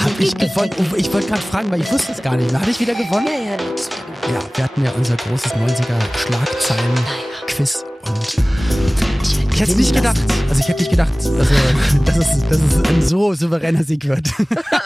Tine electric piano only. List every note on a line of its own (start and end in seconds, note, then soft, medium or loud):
1.04 1.24 C4 medium
1.04 1.24 E4 medium
1.04 1.24 G4 medium
1.04 1.24 B4 medium
2.31 2.51 C4 loud
2.31 2.51 E4 medium
2.31 2.51 G4 medium
2.31 2.51 B4 loud
3.59 3.79 C4 medium
3.59 3.79 E4 medium
3.59 3.79 G4 medium
3.59 3.79 B4 loud
4.23 4.43 C4 medium
4.23 4.43 E4 medium
4.23 4.43 G4 medium
4.23 4.43 B4 loud
4.87 5.07 C4 loud
4.87 5.07 E4 medium
4.87 5.07 G4 medium
4.87 5.07 B4 loud
5.51 5.71 C4 loud
5.51 5.71 E4 medium
5.51 5.71 G4 medium
5.51 5.71 B4 loud
5.83 6.02 C4 medium
5.83 6.02 E4 medium
5.83 6.02 G4 medium
5.83 6.02 B4 loud
6.15 6.34 C4 medium
6.15 6.34 E4 medium
6.15 6.34 G4 medium
6.15 6.34 B4 loud
6.46 6.66 C4 medium
6.46 6.66 E4 medium
6.46 6.66 G4 medium
6.46 6.66 B4 loud
6.78 6.98 C4 loud
6.78 6.98 E4 medium
6.78 6.98 G4 medium
6.78 6.98 B4 loud
7.10 7.30 C4 loud
7.10 7.30 E4 medium
7.10 7.30 G4 loud
7.10 7.30 B4 loud
7.42 7.62 C4 loud
7.42 7.62 E4 medium
7.42 7.62 G4 medium
7.42 7.62 B4 loud
7.74 7.94 C4 loud
7.74 7.94 E4 medium
7.74 7.94 G4 medium
7.74 7.94 B4 loud
8.06 8.26 C4 medium
8.06 8.26 E4 medium
8.06 8.26 G4 medium
8.06 8.26 B4 loud
8.70 8.90 C4 medium
8.70 8.90 E4 medium
8.70 8.90 G4 medium
8.70 8.90 B4 medium
9.84 10.00 C4 medium
9.84 10.00 E4 medium
9.84 10.00 G4 medium
9.84 10.00 B4 medium
11.25 11.45 C4 medium
11.25 11.45 E4 medium
11.25 11.45 G4 medium
11.25 11.45 B4 medium
12.71 12.99 C4 loud
12.71 12.98 E4 medium
12.71 12.98 G4 medium
12.71 12.99 B4 loud
13.03 13.08 C4 medium
13.03 13.08 E4 medium
13.03 13.08 G4 medium
13.03 13.08 B4 medium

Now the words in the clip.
habe ich gewonnen. Oh, ich wollte gerade fragen, weil ich wusste es gar nicht mehr. Hatte ich wieder gewonnen? Ja, ja, du hattest wieder gewonnen. Ja, wir hatten ja unser großes 90er Schlagzeilen Naja. Und Dich halt ich hätte nicht lassen. gedacht, also ich hätte nicht gedacht, also, dass, es, dass es ein so souveräner Sieg wird.